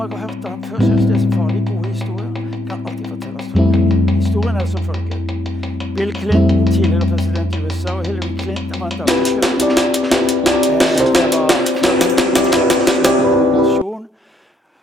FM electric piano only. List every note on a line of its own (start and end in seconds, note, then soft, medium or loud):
0.00 0.77 A2 medium
0.00 0.78 G3 medium
0.00 0.78 B3 medium
0.00 0.79 C4 medium
0.00 0.79 E4 medium
0.78 3.53 A2 medium
0.78 3.54 G3 medium
0.78 3.54 B3 medium
0.78 3.55 C4 medium
0.83 3.55 E4 medium
3.54 6.29 F2 medium
3.54 6.29 G3 medium
3.54 6.30 A3 medium
3.54 6.31 C4 medium
3.59 6.31 E4 medium
6.30 9.05 F2 medium
6.30 9.05 G3 medium
6.30 9.06 A3 medium
6.30 9.04 C4 medium
6.35 9.06 E4 medium
9.05 9.56 C4 medium
9.05 9.57 E4 medium
9.05 9.58 G4 medium
9.10 9.59 B4 medium
9.57 10.08 C4 medium
9.57 10.09 E4 medium
9.57 10.10 G4 medium
9.62 10.11 D5 medium
10.10 10.42 C4 medium
10.10 10.44 E4 medium
10.10 10.44 G4 medium
10.10 10.44 B4 medium
10.43 10.94 C4 medium
10.43 10.95 E4 medium
10.43 10.96 G4 medium
10.48 10.97 D5 medium
10.95 11.80 C4 medium
10.95 11.81 E4 medium
10.95 11.82 G4 medium
11.00 11.83 C5 medium
11.81 12.32 C4 medium
11.81 12.33 E4 medium
11.81 12.34 G4 medium
11.86 12.35 B4 medium
12.33 12.49 C4 medium
12.33 12.51 E4 medium
12.33 12.52 G4 medium
12.38 12.53 D5 medium
12.50 13.01 C4 medium
12.50 13.02 E4 medium
12.50 13.03 G4 medium
12.55 13.04 B4 medium
13.02 13.18 C4 medium
13.02 13.20 E4 medium
13.02 13.21 G4 medium
13.07 13.22 D5 medium
13.19 13.52 C4 medium
13.19 13.54 E4 medium
13.19 13.55 G4 medium
13.24 13.56 B4 medium
13.54 13.81 C4 medium
13.54 13.81 E4 medium
13.54 13.81 G4 medium
13.59 13.81 B4 medium